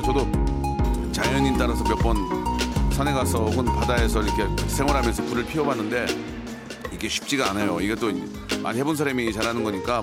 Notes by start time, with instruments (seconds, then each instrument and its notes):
Already playing: analog synth pad B2 G#3 D#4 A#4, synth pluck A#3 B3
0.03 analog synth bass G#1, synth bell G#5, closed hi-hat, cabasa
0.19 snare
0.34 analog synth bass C#2, analog synth pad C#3 F3 F4, synth pluck G#3 C#4 F4 G#4, kick, closed hi-hat, high woodblock
0.64 synth bell G#5, closed hi-hat, cabasa
0.79 analog synth bass B1, synth pluck G#3 C#4 F4 G#4, kick, high woodblock
0.94 closed hi-hat
1.24 analog synth bass C#2, synth pluck G#3 C#4 F4 G#4, synth bell A#5, snare, clap, closed hi-hat, cabasa, high woodblock
1.40 synth bell G#5
1.54 analog synth bass B1, analog synth pad D#3 F#3 B3 F#4, synth pluck F#3 B3 D#4 F#4, closed hi-hat
1.70 high woodblock
1.85 synth bell A#5, snare, closed hi-hat, cabasa
2.00 analog synth bass B1, kick, cross-stick
2.15 synth bell B5, closed hi-hat
2.30 synth pluck F#3 B3 D#4 F#4, high woodblock
2.46 analog synth bass B1, synth bell A#5, closed hi-hat, cabasa
2.60 snare, clap
2.76 analog synth bass C#2, analog synth pad C#3 F3 G#3 F4, synth pluck G#3 C#4 F4 G#4, kick, snare, closed hi-hat, high woodblock
2.91 snare
3.06 synth bell G#5, closed hi-hat, cabasa
3.21 analog synth bass F2, synth pluck G#3 C#4 F4 G#4, high woodblock
3.37 closed hi-hat
3.52 snare
3.67 analog synth bass C#2, synth pluck G#3 C#4 F4 G#4, synth bell A#5, closed hi-hat, cabasa, high woodblock
3.82 synth bell G#5, snare
3.97 analog synth bass A#1, analog synth pad D3 A#3 F4, synth pluck A#3 D4 F4 G#4, kick, snare, closed hi-hat
4.12 high woodblock
4.28 synth bell A#5, snare, closed hi-hat, cabasa
4.43 analog synth bass G#1
4.58 snare, closed hi-hat
4.73 high woodblock
4.88 analog synth bass A#1, synth bell G#5, snare, closed hi-hat, cabasa
5.03 snare
5.18 synth pluck A#3 D#4 F#4 A#4, downlifter
5.64 synth pluck A#3 D#4 F#4 A#4
6.09 synth pluck A#3 D#4 F#4 A#4, snare, clap
6.70 snare
6.85 cross-stick
7.45 snare, clap
7.61 synth pluck G#3 C4 D#4 G#4
8.06 synth pluck G#3 C4 D#4 G#4
8.51 synth pluck G#3 C4 D#4 G#4, snare, clap
9.27 cross-stick
9.42 snare, clap
9.58 nylon-string guitar C4 G#4
9.73 nylon-string guitar A#4
9.88 nylon-string guitar D#4 C5, snare